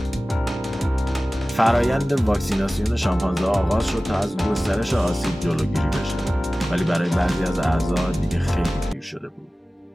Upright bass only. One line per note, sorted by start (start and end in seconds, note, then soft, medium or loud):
0.00 0.12 C2 medium
0.13 0.80 A#1 medium
0.81 1.31 C2 medium
1.33 1.48 C2 medium
1.67 1.99 G1 medium
2.18 2.68 F1 medium
2.69 2.84 F1 medium
2.86 3.53 D2 medium
3.54 4.04 F1 medium
4.05 4.21 F1 medium
4.39 4.58 C2 medium
4.56 4.72 F1 loud
4.73 4.89 D2 medium
4.91 5.40 A#1 medium
5.42 5.57 A#1 medium
5.59 6.26 G1 loud
6.27 6.77 A#1 medium
6.78 6.93 A#1 medium
7.12 7.62 F1 medium
7.63 8.13 G1 medium
8.15 8.30 G1 medium
8.32 8.93 F1 medium